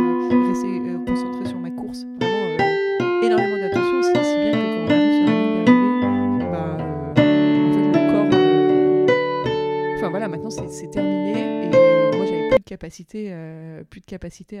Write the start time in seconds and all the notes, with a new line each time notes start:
Already playing: B3 F4
0.30 G2 B3
1.07 B3
1.45 G2
2.21 A4
2.59 G2 G4
3.00 F4
3.38 G4
3.72 G2 F4
4.15 D4
4.53 A3
4.87 G2 D4
5.27 A3
5.67 B3
6.02 G2
6.40 F2
6.79 E2
7.16 D2 D3 F#3 A3 D4
7.55 F#3
7.94 E4
8.30 D2 F#4
8.69 D4
9.08 B4
9.44 D2 A4
10.58 D2
10.97 D4
11.34 A3
11.72 D2 C5
12.12 A4
12.51 C5